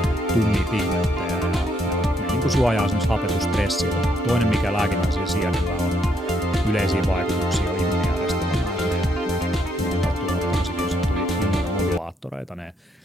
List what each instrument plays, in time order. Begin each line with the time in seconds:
Already playing: analog synth pad A4 D#5 F5
0.03 fingered electric bass F1, analog polysynth C4 D#4 G4 A4, clean electric guitar F4, analog synth pad D6, kick, closed hi-hat
0.17 closed hi-hat
0.29 fingered electric bass F2, clean electric guitar F5, open hi-hat
0.42 fingered electric bass F2, closed hi-hat
0.54 fingered electric bass F1, clean electric guitar F4, kick, snare, closed hi-hat
0.67 clean electric guitar F4, closed hi-hat
0.78 fingered electric bass F2, analog polysynth C4 D#4 G4 A4, clean electric guitar F5, snare, open hi-hat
0.91 fingered electric bass F2, closed hi-hat
1.04 fingered electric bass F1, kick, closed hi-hat
1.17 clean electric guitar F4
1.29 fingered electric bass F2, open hi-hat
1.42 fingered electric bass F2, clean electric guitar F4, closed hi-hat
1.54 fingered electric bass F1, clean electric guitar F4, kick, snare, closed hi-hat
1.66 clean electric guitar D#4, closed hi-hat
1.78 fingered electric bass F2, analog polysynth C4 D4 F4 A4, analog synth pad D5 F5 C6, open hi-hat
1.92 fingered electric bass F2, closed hi-hat
2.03 fingered electric bass F1, analog polysynth C4 D4 F4 A4, clean electric guitar D4, kick, closed hi-hat
2.17 closed hi-hat
2.29 fingered electric bass F2, clean electric guitar D5, open hi-hat
2.42 fingered electric bass F2, closed hi-hat
2.54 fingered electric bass F1, clean electric guitar D4, kick, snare, closed hi-hat
2.66 clean electric guitar D4, closed hi-hat
2.78 fingered electric bass F2, analog polysynth C4 D4 F4 A4, clean electric guitar D5, open hi-hat
2.91 fingered electric bass F2, closed hi-hat
3.04 fingered electric bass F1, kick, closed hi-hat
3.16 clean electric guitar D4
3.29 fingered electric bass F2, snare, open hi-hat
3.41 fingered electric bass F2, clean electric guitar D4, closed hi-hat
3.54 fingered electric bass F1, clean electric guitar D4, kick, snare, closed hi-hat
3.66 clean electric guitar C4, closed hi-hat
3.79 fingered electric bass F2, analog polysynth C4 D4 F4 A4, open hi-hat
3.91 fingered electric bass F2, closed hi-hat
4.03 fingered electric bass F1, analog polysynth C4 D4 F4 A4, clean electric guitar D4, kick, closed hi-hat
4.16 closed hi-hat
4.29 fingered electric bass F2, clean electric guitar D5, open hi-hat
4.41 fingered electric bass F2, closed hi-hat
4.54 fingered electric bass F1, clean electric guitar D4, kick, snare, closed hi-hat
4.66 clean electric guitar D4, closed hi-hat
4.78 fingered electric bass F2, analog polysynth C4 D4 F4 A4, clean electric guitar D5, snare, open hi-hat
4.91 fingered electric bass F2, closed hi-hat
5.03 fingered electric bass F1, kick, closed hi-hat
5.16 clean electric guitar D4
5.29 fingered electric bass F2, open hi-hat
5.41 fingered electric bass F2, clean electric guitar D4, closed hi-hat
5.53 fingered electric bass F1, clean electric guitar A4, kick, snare, closed hi-hat
5.66 clean electric guitar F4, closed hi-hat
5.78 fingered electric bass F2, analog polysynth C4 D4 F4 A4, open hi-hat
5.91 fingered electric bass F2, closed hi-hat
6.03 fingered electric bass F1, analog polysynth C4 D#4 G4 A4, clean electric guitar F4, analog synth pad A4 D#5 F5, kick, closed hi-hat
6.17 closed hi-hat
6.29 fingered electric bass F2, clean electric guitar F5, open hi-hat
6.42 fingered electric bass F2, closed hi-hat
6.54 fingered electric bass F1, clean electric guitar F4, kick, snare, closed hi-hat
6.67 clean electric guitar F4, closed hi-hat
6.78 fingered electric bass F2, analog polysynth C4 D#4 G4 A4, clean electric guitar F5, open hi-hat
6.92 fingered electric bass F2, closed hi-hat
7.04 fingered electric bass F1, kick, closed hi-hat
7.16 clean electric guitar F4
7.29 fingered electric bass F2, snare, open hi-hat
7.41 fingered electric bass F2, clean electric guitar F4, closed hi-hat
7.54 fingered electric bass F1, clean electric guitar F4, kick, snare, closed hi-hat
7.66 clean electric guitar D#4, closed hi-hat
7.78 fingered electric bass F2, analog polysynth C4 D#4 G4 A4, open hi-hat
7.91 fingered electric bass F2, closed hi-hat
8.03 fingered electric bass F1, analog polysynth C4 D#4 G4 A4, clean electric guitar F4, analog synth pad G5, kick, closed hi-hat
8.17 closed hi-hat
8.29 fingered electric bass F2, clean electric guitar F5, open hi-hat
8.42 fingered electric bass F2, closed hi-hat
8.54 fingered electric bass F1, clean electric guitar F4, kick, snare, closed hi-hat
8.66 clean electric guitar F4, closed hi-hat
8.78 fingered electric bass F2, analog polysynth C4 D#4 G4 A4, clean electric guitar F5, snare, open hi-hat
8.91 fingered electric bass F2, closed hi-hat
9.03 fingered electric bass F1, kick, closed hi-hat
9.16 clean electric guitar F4
9.29 fingered electric bass F2, open hi-hat
9.41 fingered electric bass F2, clean electric guitar F4, closed hi-hat
9.53 fingered electric bass F1, clean electric guitar F4, kick, snare, closed hi-hat
9.66 clean electric guitar D#4, closed hi-hat
9.78 fingered electric bass F2, analog polysynth C4 D4 F4 A4, analog synth pad A4 D5 F5, open hi-hat
9.91 fingered electric bass F2, closed hi-hat
10.03 fingered electric bass F1, analog polysynth C4, clean electric guitar D4, kick, closed hi-hat
10.16 closed hi-hat
10.28 fingered electric bass F2, clean electric guitar D5, open hi-hat
10.41 fingered electric bass F2, closed hi-hat
10.53 fingered electric bass F1, clean electric guitar D4, kick, snare, closed hi-hat
10.66 clean electric guitar D4, closed hi-hat
10.77 fingered electric bass F2, analog polysynth C4 D4 F4 A4, clean electric guitar D5, open hi-hat
10.91 fingered electric bass F2, closed hi-hat
11.03 fingered electric bass F1, kick, closed hi-hat
11.16 clean electric guitar D4
11.28 fingered electric bass F2, snare, open hi-hat
11.41 fingered electric bass F2, clean electric guitar D4, closed hi-hat
11.53 fingered electric bass F1, clean electric guitar D4, kick, snare, closed hi-hat
11.66 clean electric guitar C4, closed hi-hat
11.78 fingered electric bass F2, analog polysynth C4 D4 F4 A4, open hi-hat
11.91 fingered electric bass F2, closed hi-hat